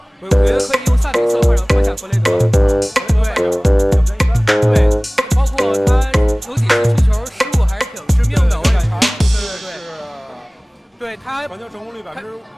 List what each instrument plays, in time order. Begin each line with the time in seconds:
0.31 bassoon G2, kick, shaker
0.47 shaker
0.60 open hi-hat
0.73 finger snap, cross-stick, shaker
0.86 kick, shaker
1.02 shaker
1.14 bassoon A#2, finger snap, cross-stick, shaker
1.30 shaker
1.43 kick, shaker
1.57 shaker
1.70 bassoon G2, finger snap, kick, cross-stick, shaker
1.84 shaker
1.98 shaker
2.12 mid tom, shaker
2.25 bassoon F2, finger snap, cross-stick, shaker
2.40 mid tom, shaker
2.54 bassoon G2, kick, shaker
2.69 shaker
2.82 open hi-hat
2.96 finger snap, cross-stick, shaker
3.09 kick, shaker
3.24 shaker
3.36 bassoon F2, finger snap, cross-stick, shaker
3.52 shaker
3.65 bassoon G2, kick, shaker
3.79 shaker
3.92 kick, shaker
4.07 shaker
4.20 finger snap, kick, cross-stick, shaker
4.35 mid tom, shaker
4.48 bassoon G#2, clap, shaker
4.62 mid tom, shaker
4.76 kick, shaker
4.91 shaker
5.04 open hi-hat
5.18 finger snap, cross-stick, shaker
5.31 kick, shaker
5.46 shaker
5.58 bassoon G2, finger snap, cross-stick, shaker
5.74 shaker
5.87 kick, shaker
6.01 shaker
6.14 bassoon G#2, finger snap, kick, cross-stick, shaker
6.29 shaker
6.42 shaker
6.57 mid tom, shaker
6.70 bassoon A#2, finger snap, cross-stick, clap, shaker
6.84 mid tom, shaker
6.98 kick, shaker
7.13 shaker
7.26 shaker
7.40 finger snap, cross-stick, shaker
7.53 kick, shaker
7.69 shaker
7.81 finger snap, cross-stick, shaker
7.96 shaker
8.09 kick, shaker
8.24 mid tom, shaker
8.36 kick, shaker
8.51 shaker
8.64 kick, snare, shaker
8.80 mid tom, shaker
9.02 snare
9.07 shaker
9.20 kick, crash